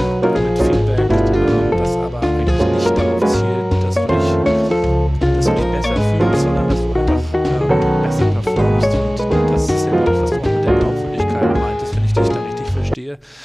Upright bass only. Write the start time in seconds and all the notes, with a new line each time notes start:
0.00 B1
0.36 A#1
0.73 G#1
1.10 G1
1.48 A1
1.60 G1
1.72 F1
1.84 B1
2.23 D2
2.59 F#2
2.97 F2
3.34 G#2
3.71 F#2
4.09 F2
4.46 D#2
4.84 C#2
5.21 C2
5.58 A#1
5.95 G#1
6.32 C#2
6.70 A#1
7.07 D#2
7.45 C#2
7.82 B1
8.18 G1
8.43 muted upright bass stroke
8.56 G#1
8.93 B1
9.31 D#2
9.68 F#2
10.06 F2
10.19 D#2
10.32 B1
10.44 G#2
10.81 A#2
11.06 muted upright bass stroke
11.19 F#2
11.55 D#2
11.92 G#1
12.30 A#1
12.67 F#1